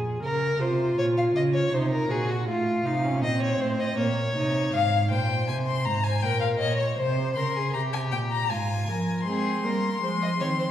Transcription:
0.00 0.22 A#2 medium
0.00 0.22 G#4 medium
0.23 0.59 C#3 medium
0.23 0.61 A#4 medium
0.23 0.62 A#4 medium
0.59 0.96 C3 medium
0.59 1.72 F4 medium
0.59 0.97 C5 medium
0.97 1.34 A#2 medium
0.97 1.05 C#5 medium
1.17 1.25 F5 medium
1.35 1.71 C#3 medium
1.35 1.43 D#5 medium
1.54 1.75 C#5 medium
1.72 2.08 C3 medium
1.72 2.09 D#4 medium
1.72 1.92 C5 medium
1.93 2.12 A#4 medium
2.09 2.48 A#2 medium
2.09 2.47 F#4 medium
2.09 2.31 G#4 medium
2.30 2.47 F#4 medium
2.47 2.84 A2 medium
2.47 2.87 F4 medium
2.85 3.23 C3 medium
2.85 3.06 D#4 medium
2.85 3.23 F5 medium
3.04 3.24 C#4 medium
3.21 3.59 A#2 medium
3.21 3.97 C4 medium
3.21 3.42 D#5 medium
3.42 3.62 C#5 medium
3.59 3.97 A2 medium
3.59 3.81 C5 medium
3.79 3.97 D#5 medium
3.97 4.34 A#2 medium
3.97 4.34 A#3 medium
3.97 4.75 C#5 medium
4.35 4.72 C3 medium
4.35 4.72 D#4 medium
4.73 5.12 G#2 medium
4.73 5.08 F5 medium
4.73 5.11 F5 medium
5.11 5.50 A#2 medium
5.11 6.25 C5 medium
5.11 5.48 G5 medium
5.48 5.88 C3 medium
5.48 5.56 G#5 medium
5.67 5.87 C6 medium
5.85 6.25 G#2 medium
5.85 6.05 A#5 medium
6.04 6.24 G#5 medium
6.22 6.60 A#2 medium
6.22 6.60 A#4 medium
6.22 6.40 G5 medium
6.41 6.48 F5 medium
6.59 6.98 A#2 medium
6.59 7.00 C#5 medium
6.59 6.78 D#5 medium
6.78 6.97 C#5 medium
6.97 7.36 C3 medium
6.97 7.35 C5 medium
6.97 7.38 C5 medium
7.35 7.76 C#3 medium
7.35 7.57 A#4 medium
7.35 7.73 C6 medium
7.56 7.76 G#4 medium
7.74 8.14 C3 medium
7.74 8.50 G4 medium
7.74 7.81 A#5 medium
7.93 8.01 G#5 medium
8.12 8.52 A#2 medium
8.12 8.19 G5 medium
8.31 8.52 A#5 medium
8.50 8.90 G#2 medium
8.50 8.90 F4 medium
8.50 9.25 G#5 medium
8.88 9.26 F3 medium
8.88 9.26 A#4 medium
9.26 9.62 G#3 medium
9.26 9.65 C4 medium
9.26 9.62 G#4 medium
9.26 10.70 C6 medium
9.64 10.02 G3 medium
9.64 10.01 A#3 medium
9.64 10.02 A#4 medium
10.01 10.41 F3 medium
10.01 10.39 G#3 medium
10.01 10.10 C5 medium
10.22 10.29 D#5 medium
10.40 10.70 D#3 medium
10.40 10.70 C4 medium
10.40 10.48 C#5 medium
10.59 10.67 C5 medium

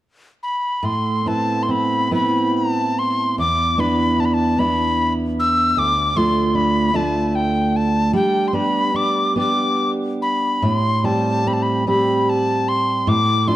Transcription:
0.43 0.87 B5 soft
0.83 3.37 A2 medium
0.83 1.29 C6 medium
1.26 2.11 B3 soft
1.26 1.67 C4 soft
1.26 2.12 E4 soft
1.26 1.64 A5 soft
1.63 1.73 C6 soft
1.69 2.11 C4 soft
1.69 2.13 B5 medium
2.11 3.78 B3 soft
2.11 3.46 C4 soft
2.11 3.78 E4 soft
2.11 2.58 B5 medium
2.56 3.00 A5 medium
2.99 3.39 C6 soft
3.38 5.76 E2 soft
3.38 3.82 D6 medium
3.78 4.57 B3 soft
3.78 4.18 D4 soft
3.78 4.59 E4 soft
3.78 4.22 B5 medium
4.19 4.59 D4 soft
4.19 4.27 A5 medium
4.25 4.35 B5 soft
4.34 4.61 A5 medium
4.58 5.85 B3 soft
4.58 6.16 D4 soft
4.58 5.86 E4 soft
4.58 5.13 B5 medium
5.40 5.80 E6 medium
5.77 8.14 D2 medium
5.77 6.18 D6 medium
6.16 6.92 A3 soft
6.16 6.54 D4 soft
6.16 6.94 F4 soft
6.16 6.57 C6 medium
6.55 6.94 D4 soft
6.55 6.97 B5 medium
6.94 8.22 A3 soft
6.94 8.54 D4 soft
6.94 8.22 F4 soft
6.94 7.28 A5 medium
7.28 7.37 A5 soft
7.35 7.78 G5 medium
7.76 8.15 A5 medium
8.13 10.65 G3 medium
8.13 8.49 G5 medium
8.48 8.56 C6 soft
8.53 9.35 B3 soft
8.53 8.93 D4 soft
8.53 9.37 G4 soft
8.53 8.97 B5 medium
8.94 9.35 D4 soft
8.94 9.38 D6 medium
9.36 10.71 B3 soft
9.36 10.71 D4 soft
9.36 11.04 G4 soft
9.36 9.91 D6 medium
10.22 10.65 B5 medium
10.62 13.06 A2 medium
10.62 11.06 C6 medium
11.04 11.86 G3 soft
11.04 11.45 C4 soft
11.04 11.87 G4 soft
11.04 11.49 A5 medium
11.46 11.86 C4 soft
11.46 11.55 B5 medium
11.53 11.64 A5 soft
11.63 11.88 B5 medium
11.87 13.15 G3 soft
11.87 13.16 C4 soft
11.87 13.16 G4 soft
11.87 12.31 B5 medium
12.30 12.70 A5 medium
12.68 13.10 C6 medium
13.07 13.55 A2 medium
13.07 13.49 D6 medium
13.47 13.55 A3 soft
13.47 13.55 D4 soft
13.47 13.55 F4 soft
13.47 13.55 C6 medium

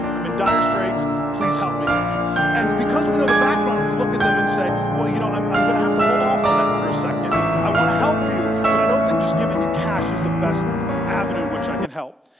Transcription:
0.00 1.87 A#1 medium
0.00 1.19 A#2 medium
0.00 0.96 D3 medium
0.00 0.17 A#3 medium
0.00 0.40 D4 medium
0.00 1.88 F5 medium
0.00 0.44 G5 medium
0.00 0.44 D6 medium
0.00 1.87 F6 loud
0.00 0.48 G6 loud
0.28 0.63 A#3 medium
0.46 0.86 D4 medium
0.46 1.38 E5 medium
0.46 1.38 A#5 medium
0.46 1.41 E6 loud
0.72 1.09 A#3 soft
0.96 1.33 D3 medium
1.19 1.57 A#2 soft
1.41 1.81 D3 soft
1.41 1.87 D5 medium
1.41 1.87 D6 medium
1.67 1.91 A#2 soft
1.87 4.64 A#1 medium
1.87 2.34 F5 medium
1.87 2.34 D6 medium
1.87 2.37 F6 loud
2.15 2.53 A#2 medium
2.36 2.76 D3 medium
2.36 3.27 G5 medium
2.36 3.30 G6 medium
2.62 2.99 G#3 medium
2.86 3.23 D4 medium
3.08 3.45 G#3 medium
3.28 3.68 D4 medium
3.28 4.18 G#5 medium
3.28 4.18 D6 medium
3.28 4.21 G#6 loud
3.55 3.91 G#3 medium
3.78 4.14 D3 medium
4.02 4.37 A#2 medium
4.20 4.59 D3 medium
4.20 5.52 G5 medium
4.20 5.55 G6 loud
4.46 4.82 A#2 medium
4.68 7.29 A#1 medium
4.91 5.26 D3 medium
5.13 5.48 A#2 medium
5.36 5.70 G#3 medium
5.54 5.93 D4 medium
5.54 5.98 F5 medium
5.54 6.00 F6 loud
5.79 6.15 G#3 medium
5.99 6.38 D4 medium
5.99 6.43 E5 medium
5.99 6.45 E6 loud
6.24 6.60 G#3 medium
6.44 6.82 D3 medium
6.44 7.28 D5 medium
6.44 7.28 A#5 medium
6.44 7.32 D6 loud
6.69 7.03 A#2 medium
6.90 7.24 D3 medium
7.11 7.33 A#2 medium
7.32 9.96 A1 medium
7.32 7.74 E5 medium
7.32 7.74 C#6 medium
7.32 7.76 E6 loud
7.55 7.91 E2 medium
7.75 8.13 E3 medium
7.75 8.62 F5 medium
7.75 8.65 F6 loud
7.99 8.35 A3 medium
8.21 8.57 C#4 medium
8.44 8.80 A3 medium
8.64 9.02 C#4 medium
8.64 11.29 E5 medium
8.64 11.29 C#6 medium
8.64 11.33 E6 loud
8.88 9.24 A3 medium
9.10 9.46 E3 medium
9.34 9.69 E2 medium
9.55 9.91 E3 medium
9.77 9.99 E2 medium
9.98 11.85 A1 medium
10.21 10.57 E2 medium
10.44 10.80 G3 medium
10.66 11.02 A#3 medium
10.89 11.25 C#4 medium
11.11 11.47 A#3 medium
11.34 11.70 C#4 medium
11.56 11.85 A#3 medium
11.79 11.85 G3 medium

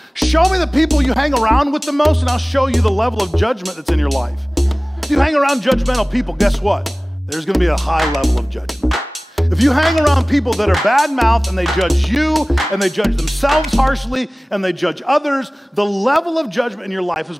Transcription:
0.22 0.87 B1 loud
0.22 kick loud
0.45 open hi-hat loud
0.91 1.46 B1 medium
0.91 open hi-hat loud
1.05 kick medium
1.36 kick loud
1.36 open hi-hat loud
1.51 1.57 B1 medium
1.82 open hi-hat loud
2.05 2.71 E2 loud
2.05 kick loud
2.28 open hi-hat loud
2.74 3.29 E2 medium
2.74 open hi-hat loud
2.88 kick medium
3.20 kick loud
3.20 open hi-hat medium
3.34 3.41 E2 medium
3.65 open hi-hat medium
3.88 4.54 C#2 loud
3.88 kick loud
4.11 open hi-hat medium
4.57 5.12 C#2 medium
4.57 open hi-hat loud
4.71 kick medium
5.03 kick loud
5.03 open hi-hat medium
5.17 5.24 C#2 loud
5.49 open hi-hat medium
5.72 6.37 F#1 loud
5.72 kick loud
5.86 open hi-hat medium
5.95 open hi-hat loud
6.40 6.65 F#1 medium
6.40 open hi-hat loud
6.54 kick medium
6.64 7.29 F#2 medium
6.86 kick loud
6.86 open hi-hat medium
7.32 open hi-hat medium
7.55 8.20 B1 loud
7.55 kick loud
7.78 open hi-hat medium
8.01 clap loud
8.15 finger snap medium
8.24 8.78 B1 medium
8.24 open hi-hat loud
8.37 kick medium
8.69 kick loud
8.69 open hi-hat medium
8.83 8.90 B1 medium
8.92 clap loud
9.15 open hi-hat medium
9.38 10.04 E2 loud
9.38 kick loud
9.61 open hi-hat medium
9.84 clap loud
9.98 finger snap medium
10.07 10.62 E2 medium
10.07 open hi-hat loud
10.21 kick medium
10.53 kick medium
10.53 open hi-hat loud
10.67 10.74 E2 loud
10.75 clap loud
10.98 open hi-hat loud
11.21 11.87 C#2 loud
11.21 kick loud
11.44 open hi-hat loud
11.67 clap loud
11.81 finger snap medium
11.90 12.45 C#2 medium
11.90 open hi-hat loud
12.04 kick medium
12.36 kick loud
12.36 open hi-hat loud
12.50 12.57 C#2 medium
12.59 clap loud
12.81 open hi-hat loud
13.04 13.70 F#1 loud
13.04 kick loud
13.19 open hi-hat medium
13.27 finger snap soft
13.27 open hi-hat loud
13.50 clap loud
13.64 finger snap medium
13.73 14.14 F#1 medium
13.73 open hi-hat loud
13.87 kick medium

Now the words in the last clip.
Show me the people you hang around with the most, and I'll show you the level of judgment that's in your life. If you hang around judgmental people, guess what? There's to be a high level of judgment. If you hang around people that are bad mouthed and they judge you and they judge themselves harshly and they judge others, the level of judgment in your life is